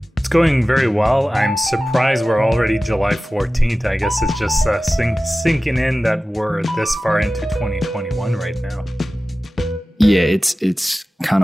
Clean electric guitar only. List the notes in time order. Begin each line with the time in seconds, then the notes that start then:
1.37 A5
1.66 G5
1.81 A5
1.95 G5
2.11 D5
2.26 D#5
4.03 B5
4.17 A5
4.33 B5
4.48 A5
4.61 D#5
4.92 E5
6.68 B5
6.82 D6
6.97 B5
7.10 D#5
7.25 B4
7.42 D#5
7.55 B4
7.84 B4
9.59 B4
10.03 B4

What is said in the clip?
It's going very well. I'm surprised we're already July 14th. I guess it's just uh, sink, sinking in that we're this far into 2021 right now. Yeah, it's it's kind